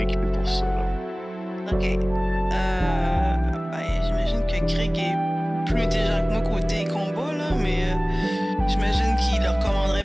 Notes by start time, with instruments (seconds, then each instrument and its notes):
Already playing: 808-style bass F#1, tine electric piano F#3 F#4 A4 C5 E5, analog synth pad F#3 C4 E4 A4, soft synth lead E5
0.47 soft synth lead F#5
1.71 808-style bass F#1, tine electric piano F#3 F#4 A4 C5 D5
2.10 soft synth lead A5
2.80 808-style bass E1, analog synth pad E3 G3 B3 D4, tine electric piano E3 D4 E4 G4 D5, soft synth lead G5
2.89 tine electric piano E5
3.16 808-style bass B1
3.54 soft synth lead E5
3.88 808-style bass E1
4.26 soft synth lead D5
4.61 tine electric piano E3 D4 E4 G4 D5
4.98 soft synth lead G5
5.69 808-style bass E1, tine electric piano E3 D4 F#4 G4 A#4, analog synth pad E4, soft synth lead E5
5.78 tine electric piano B4
6.80 soft synth lead D5
7.50 808-style bass D1, tine electric piano E3 D4 F#4 G4 F#5
7.88 soft synth lead A5
8.22 tine electric piano F#3 G3 D4 A4 B4, analog synth pad B3 D4 B4
8.59 808-style bass G1, soft synth lead G5
8.94 808-style bass B1
9.33 soft synth lead E5
9.67 808-style bass G1, soft synth lead D5